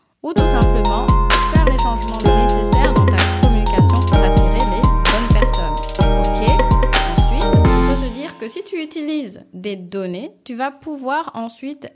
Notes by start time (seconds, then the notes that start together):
0.36 F1 G#3 F4 G#5, closed hi-hat
0.40 C5
0.62 F1, closed hi-hat
0.85 A#5, closed hi-hat
1.08 F1 C6, closed hi-hat
1.32 C6, clap, closed hi-hat
1.55 F1, closed hi-hat
1.67 cross-stick
1.79 A#5, closed hi-hat
1.90 G#1
2.02 closed hi-hat
2.08 F1, closed hi-hat
2.14 closed hi-hat
2.20 closed hi-hat
2.24 F1 G#3 F4 G#5, closed hi-hat
2.28 C5
2.49 closed hi-hat
2.72 F1 A#5, closed hi-hat
2.84 cross-stick
2.96 F2 C6, closed hi-hat
3.08 cross-stick
3.19 G5, clap, closed hi-hat
3.43 F1 G#5, closed hi-hat
3.66 A#5, closed hi-hat
3.78 F2
3.90 C6, closed hi-hat, open hi-hat
3.96 closed hi-hat
4.02 closed hi-hat
4.07 closed hi-hat
4.12 D#1 G3 D#4 G#5, closed hi-hat
4.16 A#4
4.37 D#1, closed hi-hat
4.60 A#5, closed hi-hat
4.83 D#1 C6, closed hi-hat
5.07 C6, clap, closed hi-hat
5.30 D#1, closed hi-hat
5.42 cross-stick
5.54 A#5, closed hi-hat
5.77 closed hi-hat
5.83 closed hi-hat
5.89 closed hi-hat
5.95 G3, closed hi-hat
6.01 D#1 D#4 A#4 G#5, closed hi-hat
6.24 closed hi-hat
6.47 D#1 A#5, closed hi-hat
6.59 cross-stick
6.71 D#1 C6, closed hi-hat
6.83 cross-stick
6.94 G5, clap, closed hi-hat
7.18 D#1 G#5, closed hi-hat
7.40 G3 D#4 A#4 A#5, closed hi-hat
7.53 D#2
7.65 F1 F3 C4 A4 C6, crash